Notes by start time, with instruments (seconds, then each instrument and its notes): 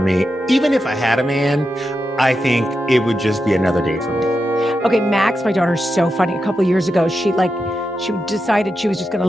Already playing: french horn C4, clarinet A#4, oboe C5, flute G#5
0.00 bassoon F2
0.39 french horn C4, oboe C5, flute G#5
0.79 bassoon F2, clarinet G#4
1.20 french horn C4, oboe C5, flute G#5
1.58 bassoon C#3, clarinet G4
1.97 french horn C#4, oboe C5, flute G#5
2.36 bassoon C#3, clarinet F4
2.74 french horn C#4, oboe C5, flute G#5
3.13 bassoon C#3, clarinet F4
3.55 french horn C#4, oboe C5, flute G#5
3.98 bassoon A#2, french horn C#4, clarinet A#4, oboe C#5, flute G5
4.39 french horn C#4, oboe C#5, flute G5
4.80 bassoon C3, french horn C4, clarinet G#4, oboe F5, flute G#5
5.21 french horn C4, oboe F5, flute G#5
5.64 bassoon C3, french horn C4, clarinet E4, oboe G5, flute A#5
6.11 french horn C4, oboe G5, flute A#5
6.58 bassoon F2, clarinet F4
7.04 french horn C4, oboe F5, flute G#5
7.49 bassoon F2, flute C6
7.96 french horn C4, oboe F5, flute A#5
8.45 bassoon F2, flute G#5
8.95 french horn C4, flute D#5, oboe F5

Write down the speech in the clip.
me. Even if I had a man, I think it would just be another day for me. Okay, Max, my daughter's so funny. A couple of years ago, she like she decided she was just going to